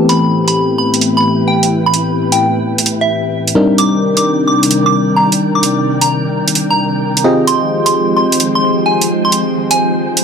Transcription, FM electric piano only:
0.00 3.53 E3 medium
0.00 3.53 A3 medium
0.00 3.53 B3 medium
0.00 3.53 C4 medium
0.00 3.53 G4 medium
3.55 7.23 G3 medium
3.55 7.23 C4 medium
3.55 7.23 D4 medium
3.55 7.23 D#4 medium
3.55 7.23 A#4 medium
7.24 10.24 C4 medium
7.24 10.24 F4 medium
7.24 10.24 G4 medium
7.24 10.24 G#4 medium
7.24 10.24 D#5 medium

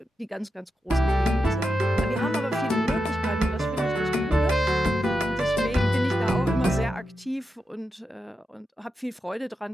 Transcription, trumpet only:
0.92 1.41 G4 medium
1.46 1.53 A4 medium
1.63 2.13 C5 medium
2.18 2.50 B4 medium
2.54 2.70 G4 medium
2.70 2.87 A4 loud
2.88 3.56 A4 medium
3.78 4.28 F#4 medium
4.32 4.49 A4 loud
4.50 5.00 C5 loud
5.04 5.41 B4 medium
5.40 5.58 D5 medium
5.58 5.66 C5 medium
5.76 6.44 B4 loud
6.65 6.82 E5 medium

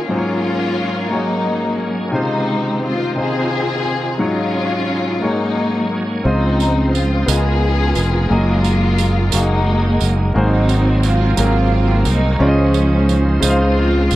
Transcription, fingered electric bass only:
6.25 7.24 C#2 medium
7.28 7.93 C#2 medium
7.96 8.28 F1 medium
8.31 9.30 F#1 medium
9.34 9.98 F#1 medium
10.02 10.33 F#1 medium
10.36 11.35 G#1 medium
11.38 12.03 G#1 medium
12.06 12.38 C2 medium
12.40 13.39 C#2 medium
13.42 14.07 C#2 medium
14.12 14.15 F#1 medium

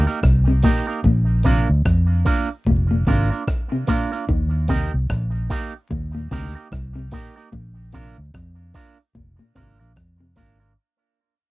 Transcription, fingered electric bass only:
0.23 0.60 C2 medium
1.04 1.65 A#1 loud
1.70 1.84 D2 medium
1.86 2.23 F2 medium
2.67 3.04 F1 loud
3.07 3.29 G#1 medium
4.29 4.90 D#2 loud
4.94 5.09 C2 medium
5.10 5.47 A#1 medium
5.91 6.28 D#2 medium
6.32 6.54 D2 medium
6.72 7.09 C2 loud
7.53 8.14 A#1 loud
8.18 8.33 D2 medium
8.34 8.71 F2 medium
9.15 9.37 F1 medium
9.56 9.78 G#1 medium
9.81 9.95 A#1 medium
9.97 10.34 F2 loud
10.37 10.74 G#1 medium

